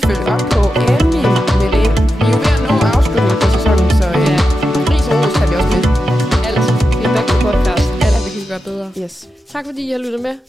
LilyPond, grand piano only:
\new Staff \with { instrumentName = "Grand piano" } { \time 4/4 \key b \minor \tempo 4 = 124 << { r1 | r2 \tuplet 3/2 { r8. fis''16 e''8 } a''4 | r1 | r1 |
r1 | } \\ { <d' fis' b'>8 <d' fis' b'>8 <d' fis' d''>8 <d' fis' b'>8 <d' fis' b'>8 <d' fis' b'>8 <d' fis' b'>8 <d' e' a'>8~ | <d' e' a'>8 <d' e' a'>8 <d' e' a'>8 <d' e' g'>8 <d' e' a'>8 <d' e' b'>8 <d' e' a'>8 <d' fis' a'>8~ | <d' fis' a'>8 <d' fis' a'>8 <d' fis' a'>8 <d' fis' a'>8 <d' fis' a'>8 <d' fis' a'>8 <d' fis' a'>8 <d' fis' a'>8 | <d' fis' b'>8 <d' fis' b'>8 <d' fis' a'>8 <d' fis' b'>8 <d' fis' b'>8 <d' fis' b'>8 <d' fis' b'>8 <d' fis' b'>8 |
<d' fis' b'>8 <d' fis' b'>8 r2. | } >> }